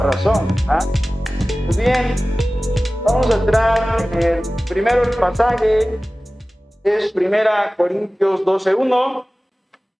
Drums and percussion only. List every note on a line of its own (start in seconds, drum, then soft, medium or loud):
0.12 finger snap loud
0.12 closed hi-hat medium
0.26 kick medium
0.35 low bongo soft
0.35 cabasa medium
0.49 low bongo medium
0.57 kick loud
0.57 closed hi-hat medium
0.81 cabasa medium
0.94 kick loud
0.94 closed hi-hat medium
1.03 closed hi-hat medium
1.26 finger snap loud
1.26 cabasa medium
1.40 kick medium
1.40 closed hi-hat soft
1.40 low bongo soft
1.49 closed hi-hat medium
1.71 kick loud
1.71 cabasa medium
1.86 low bongo medium
1.95 finger snap loud
1.95 closed hi-hat medium
2.17 cabasa medium
2.39 kick loud
2.39 closed hi-hat medium
2.63 cabasa medium
2.76 kick loud
2.76 closed hi-hat medium
2.85 closed hi-hat medium
3.08 cabasa medium
3.23 closed hi-hat soft
3.31 closed hi-hat medium
3.53 kick loud
3.53 cabasa medium
3.76 finger snap loud
3.76 closed hi-hat medium
3.90 kick medium
3.99 low bongo medium
3.99 cabasa medium
4.13 low bongo medium
4.21 kick loud
4.21 closed hi-hat medium
4.44 cabasa medium
4.58 kick loud
4.58 closed hi-hat medium
4.67 closed hi-hat medium
4.90 finger snap loud
4.90 cabasa medium
5.04 kick medium
5.04 closed hi-hat soft
5.04 low bongo soft
5.12 closed hi-hat medium
5.35 kick loud
5.35 cabasa medium
5.50 low bongo medium
5.58 finger snap loud
5.58 closed hi-hat medium
5.81 cabasa medium
6.03 kick loud
6.03 closed hi-hat medium
6.26 cabasa medium
6.40 kick loud
6.40 closed hi-hat medium
6.49 closed hi-hat medium
6.72 cabasa medium
6.86 closed hi-hat soft
6.86 low bongo soft
6.94 closed hi-hat medium
7.16 kick loud
7.16 low bongo medium
7.16 cabasa medium
7.39 finger snap loud
7.39 closed hi-hat medium
7.53 kick medium
7.62 low bongo medium
7.62 cabasa medium
7.77 closed hi-hat soft
7.77 low bongo medium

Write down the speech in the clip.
razón, ¿verdad? Pues bien, vamos a entrar en el, primero el pasaje, es primera Corintios 12.1,